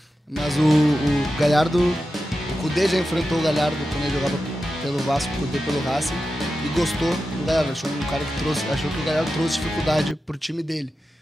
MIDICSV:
0, 0, Header, 1, 4, 480
1, 0, Start_track
1, 0, Key_signature, 5, "major"
1, 0, Tempo, 355872
1, 500, Time_signature, 4, 2, 24, 8
1, 13636, End_track
2, 0, Start_track
2, 0, Title_t, "Distorted electric guitar"
2, 0, Program_c, 0, 30
2, 497, Note_on_c, 0, 47, 82
2, 516, Note_on_c, 0, 54, 95
2, 527, Note_on_c, 0, 59, 92
2, 971, Note_off_c, 0, 47, 0
2, 980, Note_off_c, 0, 54, 0
2, 982, Note_on_c, 0, 51, 92
2, 985, Note_off_c, 0, 59, 0
2, 986, Note_on_c, 0, 58, 96
2, 1001, Note_on_c, 0, 63, 104
2, 1448, Note_off_c, 0, 58, 0
2, 1449, Note_off_c, 0, 63, 0
2, 1453, Note_off_c, 0, 51, 0
2, 1453, Note_on_c, 0, 56, 92
2, 1465, Note_on_c, 0, 63, 103
2, 1474, Note_on_c, 0, 68, 102
2, 1688, Note_off_c, 0, 56, 0
2, 1694, Note_off_c, 0, 63, 0
2, 1699, Note_off_c, 0, 68, 0
2, 1708, Note_on_c, 0, 47, 95
2, 1717, Note_on_c, 0, 54, 100
2, 1723, Note_on_c, 0, 59, 111
2, 1922, Note_off_c, 0, 47, 0
2, 1924, Note_off_c, 0, 54, 0
2, 1938, Note_on_c, 0, 47, 73
2, 1940, Note_on_c, 0, 54, 71
2, 1943, Note_off_c, 0, 59, 0
2, 2130, Note_off_c, 0, 47, 0
2, 2131, Note_off_c, 0, 54, 0
2, 2187, Note_on_c, 0, 47, 61
2, 2189, Note_on_c, 0, 54, 76
2, 2374, Note_off_c, 0, 47, 0
2, 2375, Note_off_c, 0, 54, 0
2, 2419, Note_on_c, 0, 52, 96
2, 2429, Note_on_c, 0, 59, 104
2, 2435, Note_on_c, 0, 64, 98
2, 2651, Note_off_c, 0, 52, 0
2, 2656, Note_off_c, 0, 59, 0
2, 2659, Note_off_c, 0, 64, 0
2, 3129, Note_on_c, 0, 47, 92
2, 3145, Note_on_c, 0, 54, 98
2, 3153, Note_on_c, 0, 59, 98
2, 3365, Note_off_c, 0, 47, 0
2, 3373, Note_off_c, 0, 54, 0
2, 3377, Note_off_c, 0, 59, 0
2, 3397, Note_on_c, 0, 47, 66
2, 3401, Note_on_c, 0, 54, 74
2, 3578, Note_off_c, 0, 47, 0
2, 3580, Note_off_c, 0, 54, 0
2, 3635, Note_on_c, 0, 51, 92
2, 3645, Note_on_c, 0, 58, 92
2, 3651, Note_on_c, 0, 63, 110
2, 4338, Note_off_c, 0, 51, 0
2, 4343, Note_off_c, 0, 58, 0
2, 4346, Note_off_c, 0, 63, 0
2, 4346, Note_on_c, 0, 47, 106
2, 4357, Note_on_c, 0, 54, 102
2, 4361, Note_on_c, 0, 59, 108
2, 4812, Note_off_c, 0, 47, 0
2, 4817, Note_on_c, 0, 51, 91
2, 4819, Note_off_c, 0, 54, 0
2, 4821, Note_off_c, 0, 59, 0
2, 4832, Note_on_c, 0, 58, 87
2, 4835, Note_on_c, 0, 63, 101
2, 5281, Note_off_c, 0, 63, 0
2, 5284, Note_off_c, 0, 58, 0
2, 5289, Note_off_c, 0, 51, 0
2, 5289, Note_on_c, 0, 56, 103
2, 5297, Note_on_c, 0, 63, 90
2, 5307, Note_on_c, 0, 68, 105
2, 5518, Note_on_c, 0, 47, 82
2, 5524, Note_off_c, 0, 56, 0
2, 5529, Note_off_c, 0, 63, 0
2, 5529, Note_on_c, 0, 54, 100
2, 5534, Note_off_c, 0, 68, 0
2, 5537, Note_on_c, 0, 59, 103
2, 5759, Note_off_c, 0, 47, 0
2, 5765, Note_off_c, 0, 54, 0
2, 5768, Note_off_c, 0, 59, 0
2, 5776, Note_on_c, 0, 47, 65
2, 5790, Note_on_c, 0, 54, 73
2, 5967, Note_off_c, 0, 47, 0
2, 5974, Note_off_c, 0, 54, 0
2, 6003, Note_on_c, 0, 47, 72
2, 6009, Note_on_c, 0, 54, 72
2, 6201, Note_off_c, 0, 47, 0
2, 6204, Note_off_c, 0, 54, 0
2, 6239, Note_on_c, 0, 52, 98
2, 6250, Note_on_c, 0, 59, 102
2, 6254, Note_on_c, 0, 64, 102
2, 6479, Note_off_c, 0, 52, 0
2, 6485, Note_off_c, 0, 59, 0
2, 6487, Note_off_c, 0, 64, 0
2, 6967, Note_on_c, 0, 47, 79
2, 6981, Note_on_c, 0, 54, 92
2, 6985, Note_on_c, 0, 59, 98
2, 7203, Note_off_c, 0, 47, 0
2, 7211, Note_off_c, 0, 54, 0
2, 7213, Note_off_c, 0, 59, 0
2, 7228, Note_on_c, 0, 47, 59
2, 7237, Note_on_c, 0, 54, 70
2, 7413, Note_off_c, 0, 47, 0
2, 7418, Note_off_c, 0, 54, 0
2, 7462, Note_on_c, 0, 51, 93
2, 7467, Note_on_c, 0, 58, 98
2, 7477, Note_on_c, 0, 63, 108
2, 8171, Note_off_c, 0, 51, 0
2, 8173, Note_off_c, 0, 58, 0
2, 8178, Note_off_c, 0, 63, 0
2, 8184, Note_on_c, 0, 47, 95
2, 8186, Note_on_c, 0, 54, 100
2, 8201, Note_on_c, 0, 59, 91
2, 8652, Note_off_c, 0, 47, 0
2, 8653, Note_off_c, 0, 54, 0
2, 8658, Note_on_c, 0, 51, 95
2, 8661, Note_off_c, 0, 59, 0
2, 8668, Note_on_c, 0, 58, 91
2, 8673, Note_on_c, 0, 63, 119
2, 9129, Note_off_c, 0, 51, 0
2, 9134, Note_off_c, 0, 58, 0
2, 9137, Note_off_c, 0, 63, 0
2, 9139, Note_on_c, 0, 56, 91
2, 9154, Note_on_c, 0, 63, 95
2, 9157, Note_on_c, 0, 68, 96
2, 9370, Note_off_c, 0, 56, 0
2, 9377, Note_off_c, 0, 63, 0
2, 9379, Note_off_c, 0, 68, 0
2, 9387, Note_on_c, 0, 47, 90
2, 9396, Note_on_c, 0, 54, 99
2, 9411, Note_on_c, 0, 59, 90
2, 9614, Note_off_c, 0, 47, 0
2, 9618, Note_off_c, 0, 54, 0
2, 9626, Note_off_c, 0, 59, 0
2, 9633, Note_on_c, 0, 47, 62
2, 9639, Note_on_c, 0, 54, 75
2, 9816, Note_off_c, 0, 47, 0
2, 9819, Note_off_c, 0, 54, 0
2, 9874, Note_on_c, 0, 47, 66
2, 9879, Note_on_c, 0, 54, 78
2, 10056, Note_off_c, 0, 47, 0
2, 10059, Note_off_c, 0, 54, 0
2, 10103, Note_on_c, 0, 52, 87
2, 10116, Note_on_c, 0, 59, 97
2, 10120, Note_on_c, 0, 64, 101
2, 10332, Note_off_c, 0, 52, 0
2, 10338, Note_off_c, 0, 59, 0
2, 10341, Note_off_c, 0, 64, 0
2, 10805, Note_on_c, 0, 49, 85
2, 10816, Note_on_c, 0, 56, 97
2, 10822, Note_on_c, 0, 61, 109
2, 11284, Note_off_c, 0, 49, 0
2, 11289, Note_off_c, 0, 56, 0
2, 11292, Note_off_c, 0, 61, 0
2, 11299, Note_on_c, 0, 52, 97
2, 11310, Note_on_c, 0, 59, 99
2, 11318, Note_on_c, 0, 64, 107
2, 11530, Note_off_c, 0, 52, 0
2, 11536, Note_off_c, 0, 59, 0
2, 11540, Note_off_c, 0, 64, 0
2, 11549, Note_on_c, 0, 57, 91
2, 11555, Note_on_c, 0, 64, 109
2, 11565, Note_on_c, 0, 69, 118
2, 11776, Note_off_c, 0, 57, 0
2, 11779, Note_off_c, 0, 64, 0
2, 11784, Note_off_c, 0, 69, 0
2, 11796, Note_on_c, 0, 54, 99
2, 11806, Note_on_c, 0, 61, 110
2, 11806, Note_on_c, 0, 66, 102
2, 12019, Note_off_c, 0, 54, 0
2, 12024, Note_off_c, 0, 61, 0
2, 12024, Note_off_c, 0, 66, 0
2, 12035, Note_on_c, 0, 47, 86
2, 12050, Note_on_c, 0, 54, 89
2, 12051, Note_on_c, 0, 59, 108
2, 12499, Note_off_c, 0, 47, 0
2, 12506, Note_off_c, 0, 54, 0
2, 12507, Note_off_c, 0, 59, 0
2, 12510, Note_on_c, 0, 51, 103
2, 12517, Note_on_c, 0, 58, 103
2, 12528, Note_on_c, 0, 63, 100
2, 12977, Note_off_c, 0, 51, 0
2, 12980, Note_off_c, 0, 58, 0
2, 12986, Note_off_c, 0, 63, 0
2, 12992, Note_on_c, 0, 56, 83
2, 13013, Note_on_c, 0, 63, 104
2, 13013, Note_on_c, 0, 68, 103
2, 13218, Note_off_c, 0, 56, 0
2, 13220, Note_on_c, 0, 47, 91
2, 13224, Note_on_c, 0, 54, 96
2, 13228, Note_off_c, 0, 63, 0
2, 13228, Note_off_c, 0, 68, 0
2, 13233, Note_on_c, 0, 59, 106
2, 13452, Note_off_c, 0, 47, 0
2, 13454, Note_off_c, 0, 54, 0
2, 13459, Note_off_c, 0, 59, 0
2, 13469, Note_on_c, 0, 47, 74
2, 13474, Note_on_c, 0, 54, 78
2, 13636, Note_off_c, 0, 47, 0
2, 13636, Note_off_c, 0, 54, 0
2, 13636, End_track
3, 0, Start_track
3, 0, Title_t, "Picked electric bass"
3, 0, Program_c, 1, 34
3, 492, Note_on_c, 1, 35, 85
3, 941, Note_off_c, 1, 35, 0
3, 984, Note_on_c, 1, 39, 97
3, 1428, Note_off_c, 1, 39, 0
3, 1453, Note_on_c, 1, 44, 99
3, 1678, Note_off_c, 1, 44, 0
3, 1693, Note_on_c, 1, 35, 101
3, 1918, Note_off_c, 1, 35, 0
3, 1945, Note_on_c, 1, 35, 70
3, 2165, Note_off_c, 1, 35, 0
3, 2182, Note_on_c, 1, 35, 76
3, 2398, Note_off_c, 1, 35, 0
3, 2407, Note_on_c, 1, 40, 91
3, 2635, Note_off_c, 1, 40, 0
3, 3126, Note_on_c, 1, 35, 94
3, 3354, Note_off_c, 1, 35, 0
3, 3371, Note_on_c, 1, 35, 80
3, 3596, Note_off_c, 1, 35, 0
3, 3620, Note_on_c, 1, 39, 94
3, 4287, Note_off_c, 1, 39, 0
3, 4333, Note_on_c, 1, 35, 90
3, 4780, Note_off_c, 1, 35, 0
3, 4827, Note_on_c, 1, 39, 99
3, 5268, Note_off_c, 1, 39, 0
3, 5285, Note_on_c, 1, 44, 102
3, 5513, Note_off_c, 1, 44, 0
3, 5526, Note_on_c, 1, 35, 98
3, 5753, Note_off_c, 1, 35, 0
3, 5780, Note_on_c, 1, 35, 78
3, 6000, Note_off_c, 1, 35, 0
3, 6025, Note_on_c, 1, 35, 78
3, 6237, Note_off_c, 1, 35, 0
3, 6245, Note_on_c, 1, 40, 95
3, 6473, Note_off_c, 1, 40, 0
3, 6960, Note_on_c, 1, 35, 97
3, 7190, Note_off_c, 1, 35, 0
3, 7204, Note_on_c, 1, 35, 80
3, 7432, Note_off_c, 1, 35, 0
3, 7460, Note_on_c, 1, 39, 94
3, 8127, Note_off_c, 1, 39, 0
3, 8168, Note_on_c, 1, 35, 85
3, 8617, Note_off_c, 1, 35, 0
3, 8666, Note_on_c, 1, 39, 96
3, 9107, Note_off_c, 1, 39, 0
3, 9131, Note_on_c, 1, 44, 94
3, 9356, Note_off_c, 1, 44, 0
3, 9371, Note_on_c, 1, 35, 103
3, 9596, Note_off_c, 1, 35, 0
3, 9627, Note_on_c, 1, 35, 75
3, 9844, Note_off_c, 1, 35, 0
3, 9864, Note_on_c, 1, 35, 73
3, 10083, Note_off_c, 1, 35, 0
3, 10094, Note_on_c, 1, 40, 89
3, 10318, Note_off_c, 1, 40, 0
3, 10818, Note_on_c, 1, 37, 89
3, 11264, Note_off_c, 1, 37, 0
3, 11303, Note_on_c, 1, 40, 96
3, 11523, Note_off_c, 1, 40, 0
3, 11535, Note_on_c, 1, 45, 84
3, 11759, Note_off_c, 1, 45, 0
3, 11782, Note_on_c, 1, 42, 92
3, 12003, Note_off_c, 1, 42, 0
3, 12022, Note_on_c, 1, 35, 90
3, 12466, Note_off_c, 1, 35, 0
3, 12506, Note_on_c, 1, 39, 92
3, 12949, Note_off_c, 1, 39, 0
3, 12982, Note_on_c, 1, 44, 103
3, 13204, Note_off_c, 1, 44, 0
3, 13221, Note_on_c, 1, 35, 89
3, 13443, Note_off_c, 1, 35, 0
3, 13480, Note_on_c, 1, 35, 81
3, 13636, Note_off_c, 1, 35, 0
3, 13636, End_track
4, 0, Start_track
4, 0, Title_t, "Drums"
4, 484, Note_on_c, 9, 49, 80
4, 488, Note_on_c, 9, 36, 98
4, 619, Note_off_c, 9, 49, 0
4, 623, Note_off_c, 9, 36, 0
4, 726, Note_on_c, 9, 49, 56
4, 861, Note_off_c, 9, 49, 0
4, 953, Note_on_c, 9, 49, 89
4, 958, Note_on_c, 9, 38, 116
4, 1088, Note_off_c, 9, 49, 0
4, 1093, Note_off_c, 9, 38, 0
4, 1204, Note_on_c, 9, 49, 64
4, 1339, Note_off_c, 9, 49, 0
4, 1438, Note_on_c, 9, 49, 84
4, 1446, Note_on_c, 9, 36, 111
4, 1573, Note_off_c, 9, 49, 0
4, 1581, Note_off_c, 9, 36, 0
4, 1679, Note_on_c, 9, 49, 64
4, 1685, Note_on_c, 9, 36, 109
4, 1814, Note_off_c, 9, 49, 0
4, 1820, Note_off_c, 9, 36, 0
4, 1917, Note_on_c, 9, 49, 88
4, 1922, Note_on_c, 9, 38, 112
4, 2051, Note_off_c, 9, 49, 0
4, 2057, Note_off_c, 9, 38, 0
4, 2153, Note_on_c, 9, 49, 55
4, 2288, Note_off_c, 9, 49, 0
4, 2404, Note_on_c, 9, 36, 99
4, 2404, Note_on_c, 9, 49, 82
4, 2539, Note_off_c, 9, 36, 0
4, 2539, Note_off_c, 9, 49, 0
4, 2634, Note_on_c, 9, 49, 60
4, 2768, Note_off_c, 9, 49, 0
4, 2885, Note_on_c, 9, 49, 88
4, 2890, Note_on_c, 9, 38, 111
4, 3020, Note_off_c, 9, 49, 0
4, 3025, Note_off_c, 9, 38, 0
4, 3126, Note_on_c, 9, 49, 67
4, 3127, Note_on_c, 9, 36, 113
4, 3261, Note_off_c, 9, 49, 0
4, 3262, Note_off_c, 9, 36, 0
4, 3363, Note_on_c, 9, 49, 83
4, 3367, Note_on_c, 9, 36, 94
4, 3498, Note_off_c, 9, 49, 0
4, 3502, Note_off_c, 9, 36, 0
4, 3606, Note_on_c, 9, 49, 62
4, 3741, Note_off_c, 9, 49, 0
4, 3841, Note_on_c, 9, 49, 86
4, 3847, Note_on_c, 9, 38, 119
4, 3976, Note_off_c, 9, 49, 0
4, 3982, Note_off_c, 9, 38, 0
4, 4097, Note_on_c, 9, 49, 54
4, 4231, Note_off_c, 9, 49, 0
4, 4330, Note_on_c, 9, 36, 105
4, 4334, Note_on_c, 9, 49, 74
4, 4465, Note_off_c, 9, 36, 0
4, 4469, Note_off_c, 9, 49, 0
4, 4571, Note_on_c, 9, 49, 56
4, 4706, Note_off_c, 9, 49, 0
4, 4800, Note_on_c, 9, 49, 87
4, 4805, Note_on_c, 9, 38, 124
4, 4934, Note_off_c, 9, 49, 0
4, 4940, Note_off_c, 9, 38, 0
4, 5041, Note_on_c, 9, 49, 66
4, 5176, Note_off_c, 9, 49, 0
4, 5282, Note_on_c, 9, 49, 88
4, 5287, Note_on_c, 9, 36, 113
4, 5417, Note_off_c, 9, 49, 0
4, 5422, Note_off_c, 9, 36, 0
4, 5525, Note_on_c, 9, 36, 111
4, 5529, Note_on_c, 9, 49, 69
4, 5660, Note_off_c, 9, 36, 0
4, 5664, Note_off_c, 9, 49, 0
4, 5750, Note_on_c, 9, 49, 90
4, 5755, Note_on_c, 9, 38, 118
4, 5885, Note_off_c, 9, 49, 0
4, 5890, Note_off_c, 9, 38, 0
4, 6003, Note_on_c, 9, 49, 58
4, 6138, Note_off_c, 9, 49, 0
4, 6236, Note_on_c, 9, 49, 77
4, 6241, Note_on_c, 9, 36, 100
4, 6371, Note_off_c, 9, 49, 0
4, 6376, Note_off_c, 9, 36, 0
4, 6483, Note_on_c, 9, 49, 64
4, 6618, Note_off_c, 9, 49, 0
4, 6718, Note_on_c, 9, 49, 83
4, 6723, Note_on_c, 9, 38, 118
4, 6853, Note_off_c, 9, 49, 0
4, 6858, Note_off_c, 9, 38, 0
4, 6958, Note_on_c, 9, 49, 63
4, 6960, Note_on_c, 9, 36, 111
4, 7093, Note_off_c, 9, 49, 0
4, 7095, Note_off_c, 9, 36, 0
4, 7200, Note_on_c, 9, 36, 94
4, 7205, Note_on_c, 9, 49, 87
4, 7335, Note_off_c, 9, 36, 0
4, 7340, Note_off_c, 9, 49, 0
4, 7446, Note_on_c, 9, 49, 60
4, 7581, Note_off_c, 9, 49, 0
4, 7676, Note_on_c, 9, 49, 82
4, 7681, Note_on_c, 9, 38, 108
4, 7811, Note_off_c, 9, 49, 0
4, 7816, Note_off_c, 9, 38, 0
4, 7917, Note_on_c, 9, 49, 57
4, 8052, Note_off_c, 9, 49, 0
4, 8161, Note_on_c, 9, 49, 68
4, 8165, Note_on_c, 9, 36, 94
4, 8296, Note_off_c, 9, 49, 0
4, 8300, Note_off_c, 9, 36, 0
4, 8398, Note_on_c, 9, 49, 56
4, 8533, Note_off_c, 9, 49, 0
4, 8633, Note_on_c, 9, 49, 88
4, 8639, Note_on_c, 9, 38, 116
4, 8768, Note_off_c, 9, 49, 0
4, 8773, Note_off_c, 9, 38, 0
4, 8884, Note_on_c, 9, 49, 65
4, 9019, Note_off_c, 9, 49, 0
4, 9114, Note_on_c, 9, 49, 86
4, 9125, Note_on_c, 9, 36, 117
4, 9249, Note_off_c, 9, 49, 0
4, 9260, Note_off_c, 9, 36, 0
4, 9357, Note_on_c, 9, 49, 64
4, 9367, Note_on_c, 9, 36, 110
4, 9492, Note_off_c, 9, 49, 0
4, 9502, Note_off_c, 9, 36, 0
4, 9596, Note_on_c, 9, 49, 87
4, 9602, Note_on_c, 9, 38, 122
4, 9731, Note_off_c, 9, 49, 0
4, 9737, Note_off_c, 9, 38, 0
4, 9852, Note_on_c, 9, 49, 62
4, 9987, Note_off_c, 9, 49, 0
4, 10094, Note_on_c, 9, 36, 101
4, 10097, Note_on_c, 9, 49, 80
4, 10229, Note_off_c, 9, 36, 0
4, 10232, Note_off_c, 9, 49, 0
4, 10340, Note_on_c, 9, 49, 59
4, 10475, Note_off_c, 9, 49, 0
4, 10581, Note_on_c, 9, 49, 86
4, 10586, Note_on_c, 9, 38, 122
4, 10716, Note_off_c, 9, 49, 0
4, 10721, Note_off_c, 9, 38, 0
4, 10815, Note_on_c, 9, 36, 115
4, 10820, Note_on_c, 9, 49, 66
4, 10950, Note_off_c, 9, 36, 0
4, 10955, Note_off_c, 9, 49, 0
4, 11064, Note_on_c, 9, 49, 86
4, 11198, Note_off_c, 9, 49, 0
4, 11297, Note_on_c, 9, 36, 111
4, 11308, Note_on_c, 9, 49, 61
4, 11432, Note_off_c, 9, 36, 0
4, 11443, Note_off_c, 9, 49, 0
4, 11548, Note_on_c, 9, 49, 78
4, 11553, Note_on_c, 9, 38, 110
4, 11683, Note_off_c, 9, 49, 0
4, 11688, Note_off_c, 9, 38, 0
4, 11781, Note_on_c, 9, 36, 104
4, 11796, Note_on_c, 9, 49, 55
4, 11916, Note_off_c, 9, 36, 0
4, 11931, Note_off_c, 9, 49, 0
4, 12019, Note_on_c, 9, 36, 96
4, 12027, Note_on_c, 9, 49, 77
4, 12154, Note_off_c, 9, 36, 0
4, 12162, Note_off_c, 9, 49, 0
4, 12272, Note_on_c, 9, 49, 56
4, 12406, Note_off_c, 9, 49, 0
4, 12496, Note_on_c, 9, 49, 73
4, 12501, Note_on_c, 9, 38, 117
4, 12631, Note_off_c, 9, 49, 0
4, 12636, Note_off_c, 9, 38, 0
4, 12743, Note_on_c, 9, 49, 61
4, 12878, Note_off_c, 9, 49, 0
4, 12979, Note_on_c, 9, 36, 108
4, 12985, Note_on_c, 9, 49, 81
4, 13114, Note_off_c, 9, 36, 0
4, 13120, Note_off_c, 9, 49, 0
4, 13220, Note_on_c, 9, 36, 111
4, 13220, Note_on_c, 9, 49, 64
4, 13354, Note_off_c, 9, 49, 0
4, 13355, Note_off_c, 9, 36, 0
4, 13465, Note_on_c, 9, 49, 78
4, 13470, Note_on_c, 9, 38, 112
4, 13600, Note_off_c, 9, 49, 0
4, 13605, Note_off_c, 9, 38, 0
4, 13636, End_track
0, 0, End_of_file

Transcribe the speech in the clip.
Mas o, o Galhardo, o Cudê já enfrentou o Galhardo quando ele jogava pelo Vasco, o Cudê pelo Racing, e gostou do Galhardo. Achou um cara que trouxe, achou que o Galhardo trouxe dificuldade pro time dele.